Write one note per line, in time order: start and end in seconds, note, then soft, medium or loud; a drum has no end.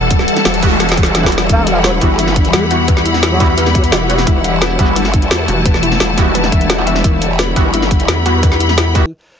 0.00 0.27 E1 loud
0.00 9.06 E3 medium
0.00 9.06 G3 medium
0.00 9.06 E4 medium
0.00 9.06 G4 medium
0.00 1.47 A4 medium
0.00 9.06 F#5 medium
0.00 1.81 A5 medium
0.11 kick loud
0.11 closed hi-hat loud
0.11 noise sweep medium
0.19 snare soft
0.28 closed hi-hat medium
0.37 snare soft
0.37 closed hi-hat soft
0.45 1.31 E1 loud
0.45 snare loud
0.45 closed hi-hat medium
0.54 closed hi-hat soft
0.63 0.70 G3 medium
0.63 0.70 B3 medium
0.63 0.70 E4 medium
0.63 0.70 F#4 loud
0.63 kick loud
0.63 closed hi-hat medium
0.80 snare medium
0.80 closed hi-hat medium
0.89 snare medium
0.89 closed hi-hat soft
0.97 kick loud
0.97 closed hi-hat medium
1.03 snare medium
1.03 closed hi-hat soft
1.15 snare medium
1.15 closed hi-hat loud
1.23 1.30 G3 medium
1.23 1.30 B3 medium
1.23 1.30 E4 medium
1.23 1.30 F#4 medium
1.23 kick medium
1.23 snare loud
1.32 1.48 E1 loud
1.32 closed hi-hat medium
1.38 snare loud
1.49 2.00 E1 loud
1.49 1.61 E4 medium
1.49 4.26 G4 medium
1.49 kick loud
1.49 closed hi-hat loud
1.67 closed hi-hat medium
1.79 4.58 B5 medium
1.84 1.95 B4 medium
1.84 snare loud
1.84 closed hi-hat medium
2.01 2.52 G1 loud
2.01 2.09 G3 medium
2.01 2.09 B3 medium
2.01 2.13 E4 medium
2.01 2.09 E4 medium
2.01 2.09 F#4 medium
2.01 kick loud
2.01 closed hi-hat medium
2.19 2.25 E4 medium
2.19 closed hi-hat medium
2.27 snare soft
2.36 kick loud
2.36 closed hi-hat medium
2.45 closed hi-hat soft
2.53 3.91 E2 loud
2.53 snare loud
2.53 closed hi-hat loud
2.71 2.78 G3 medium
2.71 2.78 B3 medium
2.71 2.78 E4 medium
2.71 2.78 F#4 medium
2.71 2.87 F#4 medium
2.71 closed hi-hat medium
2.88 2.95 B4 medium
2.88 kick loud
2.88 closed hi-hat medium
2.97 snare soft
3.06 3.17 E4 medium
3.06 closed hi-hat medium
3.14 snare soft
3.23 3.34 E4 medium
3.23 snare loud
3.23 closed hi-hat medium
3.40 3.47 G3 medium
3.40 3.47 B3 medium
3.40 3.47 E4 medium
3.40 3.47 F#4 loud
3.40 kick loud
3.40 closed hi-hat medium
3.58 3.69 B4 medium
3.58 closed hi-hat medium
3.66 snare soft
3.75 3.86 E5 medium
3.75 kick loud
3.75 closed hi-hat medium
3.84 closed hi-hat soft
3.92 4.25 E1 loud
3.92 4.08 F#4 medium
3.92 snare loud
3.92 closed hi-hat loud
4.10 4.17 G3 medium
4.10 4.17 B3 medium
4.10 4.17 E4 medium
4.10 4.17 F#4 medium
4.10 4.16 F#4 medium
4.10 closed hi-hat medium
4.18 snare medium
4.27 4.78 E1 medium
4.27 7.03 A3 medium
4.27 4.38 E4 medium
4.27 kick loud
4.27 closed hi-hat medium
4.44 closed hi-hat medium
4.56 7.35 A5 medium
4.62 4.73 B4 medium
4.62 snare loud
4.62 closed hi-hat medium
4.79 5.30 G1 loud
4.79 4.86 G3 medium
4.79 4.86 B3 medium
4.79 4.90 E4 medium
4.79 4.86 E4 medium
4.79 4.86 F#4 medium
4.79 kick loud
4.79 closed hi-hat medium
4.96 5.03 E4 medium
4.96 closed hi-hat medium
5.05 snare soft
5.14 kick loud
5.14 closed hi-hat medium
5.22 closed hi-hat soft
5.31 5.47 E2 loud
5.31 snare loud
5.31 closed hi-hat medium
5.48 5.99 E1 loud
5.48 5.65 F#4 medium
5.48 closed hi-hat medium
5.65 5.72 B4 medium
5.65 kick loud
5.65 closed hi-hat medium
5.74 snare soft
5.83 5.94 E4 medium
5.83 closed hi-hat medium
5.92 snare soft
6.00 6.51 E1 loud
6.00 6.11 E4 medium
6.00 snare loud
6.00 closed hi-hat medium
6.18 6.25 G3 medium
6.18 6.25 B3 medium
6.18 6.25 E4 medium
6.18 6.25 F#4 loud
6.18 kick loud
6.18 closed hi-hat medium
6.35 6.46 B4 medium
6.35 closed hi-hat medium
6.44 snare soft
6.52 7.03 E1 medium
6.52 6.63 E5 loud
6.52 kick loud
6.52 closed hi-hat medium
6.61 closed hi-hat soft
6.69 6.81 F#4 medium
6.69 snare loud
6.69 closed hi-hat medium
6.78 6.85 G3 medium
6.78 6.85 B3 medium
6.78 6.85 E4 medium
6.78 6.85 F#4 medium
6.87 6.98 E5 loud
6.87 closed hi-hat medium
6.96 snare soft
7.04 7.55 E1 medium
7.04 7.15 E4 medium
7.04 9.06 G4 medium
7.04 kick loud
7.04 closed hi-hat medium
7.22 closed hi-hat medium
7.34 9.06 B5 medium
7.39 7.50 B4 medium
7.39 snare loud
7.39 closed hi-hat medium
7.56 8.07 G1 loud
7.56 7.63 G3 medium
7.56 7.63 B3 medium
7.56 7.67 E4 medium
7.56 7.63 E4 medium
7.56 7.63 F#4 medium
7.56 kick loud
7.56 closed hi-hat medium
7.74 7.80 E4 medium
7.74 closed hi-hat medium
7.82 snare soft
7.91 kick loud
7.91 closed hi-hat medium
8.00 closed hi-hat soft
8.08 9.06 E2 loud
8.08 snare loud
8.08 closed hi-hat medium
8.26 8.33 G3 medium
8.26 8.33 B3 medium
8.26 8.33 E4 medium
8.26 8.33 F#4 medium
8.26 8.42 F#4 medium
8.26 closed hi-hat medium
8.43 8.50 B4 medium
8.43 kick loud
8.43 closed hi-hat loud
8.52 snare soft
8.60 8.71 E4 medium
8.60 closed hi-hat medium
8.69 snare soft
8.78 8.89 E4 medium
8.78 snare loud
8.78 closed hi-hat medium
8.95 9.02 G3 medium
8.95 9.02 B3 medium
8.95 9.02 E4 medium
8.95 9.02 F#4 loud
8.95 kick loud
8.95 closed hi-hat medium